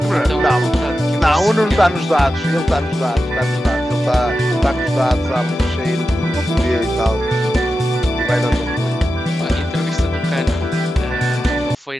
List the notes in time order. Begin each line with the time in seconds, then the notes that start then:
Already playing: B3 D4 A4 B4 F#5 A5 D6
0.00 B2 F#3 B3 D4 A4, muted clean electric guitar stroke, open hi-hat
0.14 D4 A4 B4, closed hi-hat
0.25 B1 F#3 B3 D4 F#4 A4, muted clean electric guitar stroke, kick, closed hi-hat
0.38 D4 A4 B4
0.49 B2 D4 A4 B4, open hi-hat
0.63 F#3 B3 D4 E4 A4, muted clean electric guitar stroke, closed hi-hat
0.74 B1, muted clean electric guitar stroke, kick, snare, closed hi-hat
0.87 F#3 B3 D4 A4 B4
0.97 B2 D4, muted clean electric guitar stroke, open hi-hat
1.12 muted clean electric guitar stroke, closed hi-hat
1.22 E2 E3 B3 D4 G4 E5 G5, kick, closed hi-hat
1.35 D4 G4 B4
1.46 E3 D4 G4 C#5, open hi-hat
1.59 E3 B3 D4 G4, muted clean electric guitar stroke, closed hi-hat
1.70 E2 D4 G4 B4, kick, snare, closed hi-hat
1.84 muted clean electric guitar stroke
1.94 E3 B3 D4 G4, muted clean electric guitar stroke, open hi-hat
2.09 D4 G4 B4, closed hi-hat
2.18 E2 E3 B3 D4 G4, kick, closed hi-hat
2.33 D4 G4 B4
2.43 E3 D4 G4 B4, open hi-hat
2.57 E3 B3 D4 G4, closed hi-hat
2.68 E2 A4 D5, kick, snare, closed hi-hat
2.81 D4 G4 B4
2.92 E3 F#4 B4, muted clean electric guitar stroke, open hi-hat
3.06 muted clean electric guitar stroke, closed hi-hat
3.15 B1 D3 A3 B3 F#4 F#5 A5 D6, muted clean electric guitar stroke, kick, closed hi-hat
3.30 D4 A4 B4
3.41 B2 D4 A4 C#5, open hi-hat
3.54 D3 A3 B3 F#4, muted clean electric guitar stroke, closed hi-hat
3.65 B1 D4 A4 B4, kick, snare, closed hi-hat
3.79 muted clean electric guitar stroke
3.89 B2 D3 A3 B3 F#4, muted clean electric guitar stroke, open hi-hat
4.03 D4 A4 B4, closed hi-hat
4.14 B1 D3 A3 B3 F#4, kick, closed hi-hat
4.27 D4 A4 B4
4.38 B2 D4 A4 B4, open hi-hat
4.51 D3 A3 B3 E4 F#4, muted clean electric guitar stroke, closed hi-hat
4.63 B1, muted clean electric guitar stroke, kick, snare, closed hi-hat
4.75 D3 A3 B3 D4 F#4 A4 B4
4.86 B2 D4, muted clean electric guitar stroke, open hi-hat
5.00 muted clean electric guitar stroke, closed hi-hat
5.10 E2 D3 G3 B3 E4 E5 G5, muted clean electric guitar stroke, kick, closed hi-hat
5.24 D4 G4 B4
5.35 E3 D4 G4 C#5, open hi-hat
5.48 D3 G3 B3 E4, muted clean electric guitar stroke, closed hi-hat
5.59 E2 D4 G4 B4, kick, snare, closed hi-hat
5.73 muted clean electric guitar stroke
5.84 D3 E3 G3 B3 E4, muted clean electric guitar stroke, open hi-hat
5.98 D4 G4 B4, closed hi-hat
6.08 E2 D3 G3 B3 E4, kick, closed hi-hat
6.23 E3 D4 G4 B4
6.33 E2 D4 G4 B4, open hi-hat
6.46 D3 E3 G3 B3 E4, muted clean electric guitar stroke, closed hi-hat
6.57 E2, muted clean electric guitar stroke, kick, snare, closed hi-hat
6.70 D3 G3 B3 D4 E4 G4 B4
6.82 A#1 G4, muted clean electric guitar stroke, open hi-hat
6.96 muted clean electric guitar stroke, closed hi-hat
7.05 B1 D3 A3 B3 F#4 A4 F#5 A5, muted clean electric guitar stroke, kick, closed hi-hat
7.19 D4 A4 B4
7.30 B2 D4 A4 C#5, open hi-hat
7.43 D3 A3 B3 F#4, muted clean electric guitar stroke, closed hi-hat
7.54 B1 D4 F#4 A4 B4, kick, snare, closed hi-hat
7.68 muted clean electric guitar stroke, snare
7.79 B2 D3 A3 B3 F#4, muted clean electric guitar stroke, open hi-hat
7.93 D4 A4 B4, closed hi-hat
8.03 B1 D3 A3 B3 E4 F#4, kick, closed hi-hat
8.17 D4 A4 B4
8.28 B2 D4 A4 B4, open hi-hat
8.40 D3 A3 B3 F#4, muted clean electric guitar stroke, closed hi-hat
8.52 B1, kick, snare, closed hi-hat
8.65 D3 A3 B3 D4 F#4 A4 B4
8.76 B2 E4, muted clean electric guitar stroke, open hi-hat
8.91 muted clean electric guitar stroke, closed hi-hat
9.01 E2 D3 G3 B3 E4 E5 G5, muted clean electric guitar stroke, kick, closed hi-hat
9.15 D4 G4 B4
9.26 E3 D4 G4 C#5, open hi-hat
9.39 D3 G3 B3 E4, muted clean electric guitar stroke, closed hi-hat
9.49 E2 D4 G4 B4, kick, snare, closed hi-hat
9.64 muted clean electric guitar stroke
9.73 D3 E3 G3 B3 E4, muted clean electric guitar stroke, open hi-hat
9.88 D4 G4 B4, closed hi-hat
9.98 E2 D3 G3 B3 E4, kick, closed hi-hat
10.12 D4 G4 B4
10.23 E3 D4 G4 B4, open hi-hat
10.36 D3 G3 B3 E4, muted clean electric guitar stroke, closed hi-hat
10.47 E2, muted clean electric guitar stroke, kick, snare, closed hi-hat
10.61 D3 G3 B3 D4 E4 G4 B4
10.71 E3 D4 G4 B4, open hi-hat
10.85 muted clean electric guitar stroke, closed hi-hat
10.95 B1 D3 A3 B3 F#4 B4 F#5 A5 D6, muted clean electric guitar stroke, kick, closed hi-hat
11.09 D4 A4 B4
11.20 B2 D4 A4 C#5, open hi-hat
11.33 D3 A3 B3 F#4, muted clean electric guitar stroke, closed hi-hat
11.44 B1 D4 A4 B4, kick, snare, closed hi-hat
11.48 D4
11.58 muted clean electric guitar stroke, snare
11.69 B2 D3 A3 B3 F#4, muted clean electric guitar stroke, open hi-hat